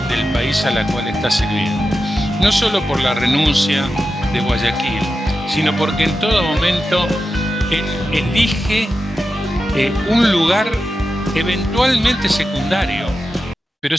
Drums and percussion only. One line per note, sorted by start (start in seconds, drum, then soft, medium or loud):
0.09 open hi-hat medium
0.09 low conga medium
0.22 low conga medium
0.35 kick loud
0.35 open hi-hat medium
0.50 snare soft
0.62 open hi-hat medium
0.73 high conga medium
0.88 snare loud
0.88 open hi-hat medium
1.12 open hi-hat soft
1.12 high conga medium
1.12 low conga medium
1.39 kick loud
1.39 open hi-hat medium
1.66 open hi-hat medium
1.77 high conga medium
1.91 snare loud
1.91 open hi-hat medium
2.16 kick medium
2.16 open hi-hat medium
2.16 low conga medium
2.30 snare soft
2.30 high conga medium
2.43 kick loud
2.43 open hi-hat medium
2.57 snare soft
2.68 open hi-hat medium
2.81 high conga medium
2.94 snare loud
2.94 open hi-hat medium
3.20 open hi-hat medium
3.20 high conga medium
3.20 low conga medium
3.45 kick loud
3.45 open hi-hat medium
3.72 open hi-hat medium
3.84 high conga medium
3.98 snare loud
3.98 open hi-hat medium
4.23 kick medium
4.23 open hi-hat medium
4.23 low conga medium
4.37 snare soft
4.37 high conga medium
4.49 kick loud
4.49 open hi-hat medium
4.76 open hi-hat medium
4.88 high conga medium
5.01 snare loud
5.01 open hi-hat medium
5.27 kick loud
5.27 open hi-hat medium
5.27 high conga medium
5.27 low conga medium
5.53 open hi-hat medium
5.80 open hi-hat medium
5.92 high conga medium
6.05 snare loud
6.05 open hi-hat medium
6.31 kick medium
6.31 open hi-hat medium
6.31 low conga medium
6.44 high conga medium
6.57 kick loud
6.57 open hi-hat medium
6.69 high conga medium
6.84 open hi-hat medium
6.96 high conga medium
6.96 low conga medium
7.09 snare loud
7.09 open hi-hat medium
7.35 kick medium
7.35 open hi-hat medium
7.35 low conga medium
7.61 kick loud
7.61 open hi-hat medium
7.87 open hi-hat medium
8.00 high conga medium
8.14 snare medium
8.26 high tom medium
8.39 mid tom medium
8.39 low conga medium
8.51 floor tom medium
8.51 high conga medium
8.65 kick loud
8.65 open hi-hat medium
8.91 kick medium
8.91 open hi-hat medium
9.17 snare loud
9.17 open hi-hat medium
9.44 open hi-hat soft
9.56 kick medium
9.69 kick medium
9.69 open hi-hat medium
9.95 kick medium
9.95 open hi-hat medium
10.22 snare loud
10.22 open hi-hat medium
10.48 open hi-hat soft
10.74 kick loud
10.74 open hi-hat medium
11.00 kick medium
11.00 open hi-hat medium
11.26 snare loud
11.26 open hi-hat medium
11.52 open hi-hat medium
11.65 kick medium
11.77 kick loud
11.77 open hi-hat medium
12.03 kick medium
12.03 open hi-hat medium
12.29 snare loud
12.29 open hi-hat medium
12.56 open hi-hat medium
12.82 kick loud
12.82 open hi-hat medium
13.08 kick medium
13.08 open hi-hat medium
13.34 snare loud
13.34 open hi-hat medium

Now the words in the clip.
del país a la cual está sirviendo. No solo por la renuncia de Guayaquil, sino porque en todo momento él elige eh, un lugar eventualmente secundario, pero